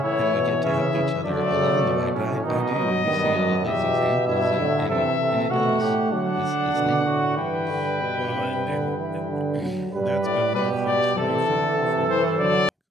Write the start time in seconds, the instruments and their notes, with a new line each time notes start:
0.03 bass trombone A2, euphonium E3, trumpet E4, cornet C#5
0.34 bass trombone B2, trumpet E4
0.63 bass trombone C#3, trumpet C#4, cornet E5
0.93 bass trombone C#3, trumpet E4
1.23 bass trombone D3, euphonium F#3, trumpet A3, cornet D5
1.54 bass trombone C#3
1.84 bass trombone B2
2.14 bass trombone A2, trumpet C#4
2.44 bass trombone B2, euphonium D#3, trumpet D#4, cornet D#5
2.75 bass trombone B2, euphonium F#3
3.05 bass trombone G2, euphonium D#3, trumpet B3
3.35 bass trombone F#2, euphonium F#3
3.65 bass trombone E2, euphonium B2, trumpet G4, cornet E5
4.27 bass trombone G2, trumpet E4, cornet E5
4.58 bass trombone A2, euphonium D3
4.88 bass trombone C3, euphonium E3, trumpet A4, cornet E5
5.19 bass trombone C3, trumpet A4
5.49 bass trombone B2, euphonium A3, trumpet F#4, cornet F#5
5.81 bass trombone A2, trumpet G4
6.11 bass trombone D3, euphonium F#3, trumpet D4, cornet F#5
6.74 bass trombone B2, euphonium D3
7.05 bass trombone A2, trumpet F#4
7.37 bass trombone G2, euphonium E3, trumpet B4, cornet G5
7.70 euphonium D3
8.02 euphonium B2
8.34 euphonium C3
8.66 euphonium D3
8.97 euphonium E3
9.29 euphonium D3
9.61 euphonium F#3
9.92 bass trombone G2, euphonium G3, trumpet B4
10.24 bass trombone A2, cornet D5
10.55 bass trombone B2, euphonium G3, trumpet G4, cornet B4
10.87 cornet D5
11.16 bass trombone C3, euphonium E3, trumpet A4, cornet A4
11.47 bass trombone D3
11.79 bass trombone C3
12.09 bass trombone E3, cornet C5
12.39 bass trombone D3, euphonium F#3, cornet D5